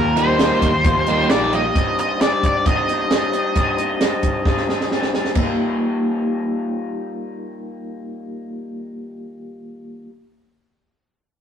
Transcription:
Already playing: D#2 A#2 D#3 G3 A#3 D#4 A#4
0.16 D#3 G3 A#3 D#4 C5, closed hi-hat
0.38 D#3 G3 A#3 D#4, snare, closed hi-hat
0.50 snare
0.62 D#2, kick, closed hi-hat
0.75 D#2
0.83 D#2 A#2 D#3 G3 A#3 D#4, kick, closed hi-hat
0.97 D#2
1.06 D#3 G3 A#3 D#4, closed hi-hat
1.29 A#1 D#3 G3 A#3 D#4 D5, snare, closed hi-hat
1.53 D#3 G3 A#3 D#4 D#5, closed hi-hat
1.75 C3 G3 C4 D4 D#4, kick, closed hi-hat
1.98 C4 D4 D#4 D#5, closed hi-hat
2.21 G3 C4 D4 D#4 D5, snare, closed hi-hat
2.43 D5, kick, closed hi-hat
2.65 C3 G3 C4 D4 D#4 D#5, kick, closed hi-hat
2.88 C4 D4 D#4, closed hi-hat
3.10 G3 C4 D4 D#4, snare, closed hi-hat
3.32 C4 D4 D#4, closed hi-hat
3.54 C3 G3 C4 D4 D#4, kick, closed hi-hat
3.77 C4 D4 D#4, closed hi-hat
4.00 G3 C4 D4 D#4, snare, closed hi-hat
4.23 kick, closed hi-hat
4.44 C3 G3 C4 D4 D#4, kick, snare
4.57 snare
4.67 C4 D4 D#4, snare
4.81 snare
4.90 G3 C4 D4 D#4, snare
5.02 snare
5.14 C4 D4 D#4, snare
5.25 snare
5.34 D#2 A#2 D#3 G3 A#3, kick, crash
5.39 D#4

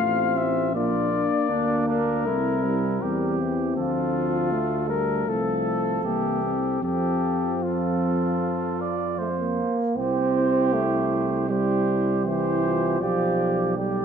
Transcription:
Already playing: F4 F5
0.00 A1 A3 C4
0.37 C4 E5
0.74 A#1 A#3 D4 F4 D5
1.14 D4
1.49 D2 A#3 D4
1.86 D4 A#4
2.26 C2 A3 C4 E4
2.64 G3
3.02 E2 G3 G4
3.40 E3
3.77 D2 F3 F4 A4
4.52 A3
4.90 G3 A#4
5.27 C2 F3 A4
6.03 C2 E3 A#3 G4
6.43 C4
6.82 F2 F3 C4 G4 A4
7.62 F4 A4
8.81 D5
9.18 A3 C5
9.38 A#3
9.96 C2 C4 E4 G4 C5
10.73 A3
11.49 G3 E4 G4 C5
12.25 E3 E4 G4 C5
12.65 F4
13.00 B1 F3 G4 D5
13.76 G3 G4 D5

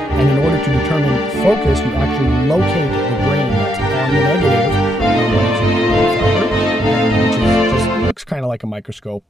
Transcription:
0.09 D2 G3 D4 G4 A#4 D5
0.41 D2 G3 D4 G4 A#4
0.72 D2 G3 D4 G4 A#4
1.03 D2 G3 D4 G4 A#4
1.34 D2 A3 D4 F#4 A4
1.65 D2 A3 D4 F#4 A4
1.95 D2 A3 D4 F#4 A4
2.27 D2 A3 D4 F#4 A4
2.58 G1 G3 D4 G4 A#4 D5
2.88 G1 G3 D4 G4 A#4 C5
3.19 G1 G3 D4 G4 A#4 D5
3.49 G1 G3 D4 G4 A#4 F5
3.79 G1 G3 D4 G4 A#4 G5
3.96 A5
4.10 G1 G3 D4 G4 A#4 G5
4.40 G1 G3 D4 G4 A#4 F5
4.70 G1 G3 D4 G4 A#4 G5
5.00 G1 A3 C4 D#4 F4 A4 F5
5.16 D#5
5.30 G1 A3 C4 D#4 A4 D5
5.60 G1 A3 C4 D#4 A4 D#5
5.90 G1 A3 C4 D#4 A4 F5
6.20 G1 A3 C4 D#4 A4 D#5
6.35 D5
6.50 G1 A3 C4 D#4 A4 D#5
6.81 G1 A3 C4 D#4 A4 F5
7.11 G1 A3 C4 D#4 A4 D#5
7.42 F1 A3 C4 F4 A4 D5
7.71 F1 A3 C4 F4 A4 C5
8.03 F1 A3 C4 F4 A4 D5

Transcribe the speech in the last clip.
and in order to determine focus, you actually locate the grain that's on the negative um, by using a grain finder, and which is just it looks kind of like a microscope.